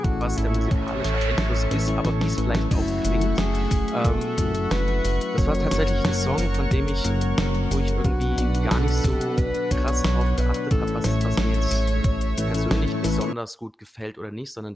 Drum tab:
CC |----------------|x---------------|----------------|----------------|
HH |xxxxxxxxxxxxxxxx|xxxxxxoxxxxxxxox|xxxxxxoxxxxxxxox|xxxxxxoxxxxxxxox|
SH |----------------|xxxxxxxxxxxxx-xx|xxxxxxxxxxxxx-xx|xxxxxxxxxxxxx-xx|
SD |--------o-o-oo-o|----o-------o---|--o-o-------o---|----o-------o---|
BD |o---o-----------|o-----o-o-o-----|o-------o-------|o-----o-o-o-----|

CC |----------------|
HH |xxxxxxoxxxxxxxox|
SH |xxxxxxxxxxxxx-xx|
SD |--o-o-------o---|
BD |o-------o-------|